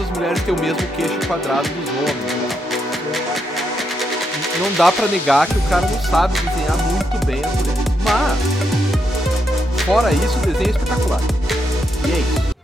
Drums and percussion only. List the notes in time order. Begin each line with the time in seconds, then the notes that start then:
0.15 closed hi-hat
0.36 kick, clap, closed hi-hat
0.58 closed hi-hat
0.79 kick, clap, closed hi-hat
1.00 closed hi-hat
1.04 closed hi-hat
1.08 closed hi-hat
1.22 kick, clap, closed hi-hat
1.43 closed hi-hat
1.65 kick, clap, closed hi-hat
1.86 closed hi-hat
2.08 kick, clap, closed hi-hat
2.29 clap, closed hi-hat
2.50 kick, clap, closed hi-hat
2.72 clap, closed hi-hat
2.75 closed hi-hat
2.79 closed hi-hat
2.93 kick, clap, closed hi-hat
3.15 clap, closed hi-hat
3.36 kick, clap, closed hi-hat
3.58 clap, closed hi-hat
3.79 kick, clap, closed hi-hat
3.90 clap
4.00 clap, closed hi-hat
4.11 clap
4.22 kick, clap, closed hi-hat
4.33 clap
4.43 clap, closed hi-hat
4.47 closed hi-hat
4.50 clap, closed hi-hat
4.65 kick, clap, closed hi-hat
4.75 clap
4.86 clap, closed hi-hat
4.97 clap
5.08 high tom
5.29 mid tom
5.40 mid tom
5.50 kick, closed hi-hat, crash
5.72 closed hi-hat
5.83 closed hi-hat
5.88 closed hi-hat
5.93 closed hi-hat
6.04 closed hi-hat
6.15 closed hi-hat
6.36 clap, closed hi-hat
6.58 closed hi-hat
6.68 closed hi-hat
6.74 closed hi-hat
6.79 closed hi-hat
6.90 closed hi-hat
7.01 kick, cross-stick, closed hi-hat
7.22 kick, closed hi-hat
7.33 cross-stick
7.43 closed hi-hat
7.54 closed hi-hat
7.59 closed hi-hat
7.65 closed hi-hat
7.76 closed hi-hat
7.86 kick, closed hi-hat
8.08 clap, closed hi-hat
8.29 closed hi-hat
8.40 closed hi-hat
8.45 closed hi-hat
8.51 closed hi-hat
8.61 cross-stick, closed hi-hat
8.72 closed hi-hat
8.93 kick, closed hi-hat
9.15 closed hi-hat
9.26 closed hi-hat
9.31 closed hi-hat
9.36 closed hi-hat
9.47 closed hi-hat
9.58 closed hi-hat
9.79 clap, closed hi-hat
10.01 closed hi-hat
10.11 closed hi-hat
10.17 closed hi-hat
10.22 closed hi-hat
10.33 closed hi-hat
10.43 kick, cross-stick, closed hi-hat
10.65 kick, closed hi-hat
10.76 cross-stick
10.86 closed hi-hat
10.97 closed hi-hat
11.02 closed hi-hat
11.08 closed hi-hat
11.19 closed hi-hat
11.29 kick, closed hi-hat
11.51 clap, closed hi-hat
11.72 closed hi-hat
11.83 kick, closed hi-hat
11.88 closed hi-hat
11.93 closed hi-hat
12.04 cross-stick, closed hi-hat
12.15 closed hi-hat
12.36 kick, closed hi-hat, ride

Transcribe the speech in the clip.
as mulheres têm o mesmo queixo quadrado dos homens e tal. Isso não dá pra negar que o cara não sabe desenhar muito bem as mulheres. Mas fora isso, o desenho é espetacular. E é isso.